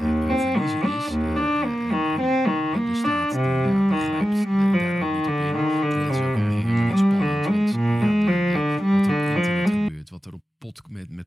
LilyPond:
\new Staff \with { instrumentName = "Cello" } { \clef bass \time 3/4 \key c \minor \tempo 4 = 55 ees,16 c'16 ees16 d'16 ees,16 d'16 bes16 ees16 c'16 ees16 bes16 d'16 | c16 g16 ees16 aes16 g16 f16 ees16 d16 ees16 d16 c16 aes,16 | bes,16 g16 d16 aes16 bes,16 aes16 f16 d16 g16 d16 f16 aes16 | }